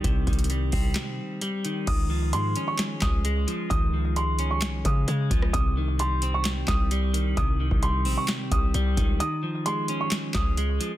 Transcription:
<<
  \new Staff \with { instrumentName = "Grand piano" } { \time 4/4 \key des \lydian \tempo 4 = 131 r1 | ees'''4 c'''8. des'''16 r8 ees'''4. | ees'''4 c'''8. des'''16 r8 ees'''4. | ees'''4 c'''8. des'''16 r8 ees'''4. |
ees'''4 c'''8. des'''16 r8 ees'''4. | ees'''4 c'''8. des'''16 r8 ees'''4. | }
  \new Staff \with { instrumentName = "Clean electric guitar" } { \clef bass \time 4/4 \key des \lydian <c ees g>8 ees8 g8 c'4. g8 ees8 | ees8 f8 aes8 des'4. aes8 f8 | ees8 f8 aes8 des'4. aes8 f8 | c8 ees8 g8 c'4. g8 ees8 |
c8 ees8 g8 c'4. g8 ees8 | ees8 f8 aes8 des'4. aes8 f8 | }
  \new Staff \with { instrumentName = "808-style bass" } { \clef bass \time 4/4 \key des \lydian c,8 c,4 c,8 r2 | des,4 aes,8 r4 des,4 r8 | des,2 c,8 des8 des8 des,8 | c,2~ c,8 c,4. |
c,8. c,8. bes,,16 r8. c,8 c,8 des,8 | r2 r8 des,4 r8 | }
  \new DrumStaff \with { instrumentName = "Drums" } \drummode { \time 4/4 <hh bd>8 <hh bd>32 hh32 hh32 hh32 hh8 <hho bd>8 <hc hh sn>4 hh8 hh8 | <cymc hh bd>4 hh8 hh8 <hc hh sn>8 <hc hh bd sn>8 hh8 hh8 | <hh bd>4 hh8 hh8 <hc hh sn>8 <hh bd>8 hh8 <hh bd>16 ss16 | <hh bd>4 hh8 hh8 <hc hh sn>8 <hc hh bd sn>8 hh8 hh8 |
<hh bd>8. bd16 hh8 hho8 <hc hh sn>8 <hh bd>8 hh8 <hh bd>8 | hh4 hh8 hh8 <hc hh sn>8 <hc hh bd sn>8 hh8 hh8 | }
>>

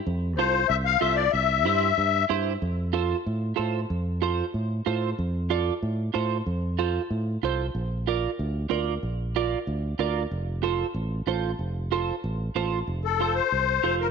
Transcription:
<<
  \new Staff \with { instrumentName = "Accordion" } { \time 4/4 \key f \major \tempo 4 = 187 r4 c''4 e''8 f''8 e''8 d''8 | e''2. r4 | r1 | r1 |
r1 | r1 | r1 | r1 |
r1 | r1 | r8 a'4 c''2 bes'8 | }
  \new Staff \with { instrumentName = "Clean electric guitar" } { \time 4/4 \key f \major r4 <f' a' c''>8 r4. <f' a' c''>8 r8 | r4 <e' g' c''>8 r4. <e' g' c''>8 r8 | r4 <f' a' c''>8 r4. <f' a' c''>8 r8 | r4 <f' a' c''>8 r4. <f' a' c''>8 r8 |
r4 <f' a' d''>8 r4. <f' a' c''>8 r8 | r4 <f' a' c''>8 r4. <f' a' c''>8 r8 | r4 <f' bes' d''>8 r4. <f' bes' d''>8 r8 | r4 <f' bes' d''>8 r4. <f' bes' d''>8 r8 |
r4 <f' a' c''>8 r4. <f' a' c''>8 r8 | r4 <f' a' c''>8 r4. <f' a' c''>8 r8 | r4 <f' a' c''>8 r4. <f' a' c''>8 r8 | }
  \new Staff \with { instrumentName = "Fingered electric bass" } { \clef bass \time 4/4 \key f \major f,4 c,4 c,4 c,4 | c,4 g,4 g,4 g,4 | f,2 a,4 a,4 | f,2 a,4 a,4 |
f,2 a,4 a,4 | f,2 a,4 c,4 | bes,,2 d,4 d,4 | bes,,2 d,4 d,4 |
f,,2 a,,4 a,,4 | f,,2 a,,4 a,,4 | f,,2 c,4 f,,4 | }
>>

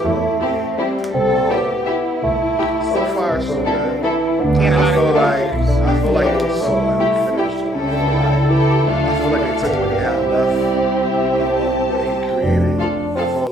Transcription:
<<
  \new Staff \with { instrumentName = "Violin section" } { \time 3/4 \key c \major \tempo 4 = 160 r4 c''4 c''4 | r4 e''4 e''4 | r4 e''4 e''4 | r4 e''4 e''4 |
r4 f''4 f''4 | r4 g''4 g''4 | r4 g''4 g''4 | g''2 g''4 |
f''2 f''4 | e''4 d''4. e''8~ | e''8 a''2 g''8 | \key f \major r4 f''4 f''4 | }
  \new Staff \with { instrumentName = "Violin section" } { \time 3/4 \key c \major r4 g'4 g'4 | r4 g'4 g'4 | r4 g'4 g'4 | r4 a'4 a'4 |
r4 a'4 a'4 | r4 g'4 g'4 | r4 g'4 g'4 | a'2 a'4 |
a'2 g'4 | g'2.~ | g'2~ g'8 r8 | \key f \major r4 a'4 a'4 | }
  \new Staff \with { instrumentName = "Cello section" } { \time 3/4 \key c \major e'4 c'2 | a'4 g'4 e'4~ | e'2. | c'2 e'4 |
d'4 g'4 f'4 | e'4 d'4 g'4 | e'4 e'2 | cis'4 a'4 g'4 |
f'4 e'4 d'4 | e'2.~ | e'2~ e'8 r8 | \key f \major f,4 r2 | }
  \new Staff \with { instrumentName = "Viola section" } { \time 3/4 \key c \major r4 e'4 e'4 | r4 e'4 e'4 | r4 e'4 e'4 | r4 e'4 e'4 |
r4 d'4 d'4 | r4 d'4 d'4 | r4 e'4 e'4 | e'2 e'4 |
d'2 d'4 | c'2.~ | c'2~ c'8 r8 | \key f \major r4 f'4 f'4 | }
  \new Staff \with { instrumentName = "Bassoon" } { \time 3/4 \key c \major a2 g4 | c'4 b2 | a2 g4 | r8 d4. e4 |
b2 a4 | r8 d4. e4 | a2 g4 | r8 d4. e4 |
a2 b4 | c'2.~ | c'2 c'4 | \key f \major d'2 c'4 | }
  \new Staff \with { instrumentName = "Double bass section" } { \clef bass \time 3/4 \key c \major e,4 r2 | c,4 r2 | c,4 r2 | c,4 r2 |
d,4 r2 | b,,4 r2 | c,4 r2 | cis,2. |
d,2 g,,4 | c,2.~ | c,2~ c,8 r8 | \key f \major f,,4 r2 | }
>>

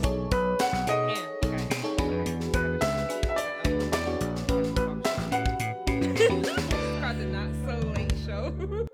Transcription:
<<
  \new Staff \with { instrumentName = "Grand piano" } { \time 4/4 \key d \major \tempo 4 = 108 r8 b'8 fis''8 dis''4. r4 | r8 b'8 e''8.~ e''32 e''32 d''4 d''8. r16 | r8 b'8 e''8 fis''2 r8 | d''1 | }
  \new Staff \with { instrumentName = "FM electric piano" } { \time 4/4 \key d \major <dis' gis' a' cis''>4~ <dis' gis' a' cis''>16 r16 <dis' gis' a' cis''>8. r16 <dis' gis' a' cis''>8. <dis' gis' a' cis''>16 <d' fis' gis' b'>8~ | <d' fis' gis' b'>4~ <d' fis' gis' b'>16 r16 <d' fis' gis' b'>8. r16 <d' fis' gis' b'>8. <d' fis' gis' cis''>8. | <cis' fis' g' b'>4~ <cis' fis' g' b'>16 r16 <cis' fis' g' b'>8. r16 <cis' fis' g' b'>8. <cis' fis' g' b'>8. | <e' fis' a' b'>1 | }
  \new Staff \with { instrumentName = "Slap bass" } { \clef bass \time 4/4 \key d \major b,,8 b,,8 r16 b,,16 b,8 r8 b,,8 b,16 r16 e,16 f,16 | e,8 e,8 cis,8 r4 d,8 e,8 bes,,8 | a,,8 a,,8 r16 a,,16 a,8 a,16 r16 a,16 fis,16 a,16 e,16 r16 ees,16 | d,1 | }
  \new DrumStaff \with { instrumentName = "Drums" } \drummode { \time 4/4 <hh bd>8 <hh bd>8 <hh sn>16 sn16 hh8 hh8 <hh bd>16 sn16 <hh sn>8 <hh bd>8 | hh16 sn16 <hh bd>8 <hh sn>16 sn16 hh16 bd16 hh8 <hh bd>16 sn16 <hh sn>8 hh16 sn16 | <hh bd>16 sn16 <hh bd>8 <hh sn>16 sn16 hh16 bd16 hh8 <hh bd>8 sn8 sn16 sn16 | <cymc bd>4 r4 toml16 tomfh16 bd8 r4 | }
>>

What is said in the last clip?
song. And guys, okay, I gotta share with you guys that Elmo has a talk show. Oh my it's called the Not So Late Show.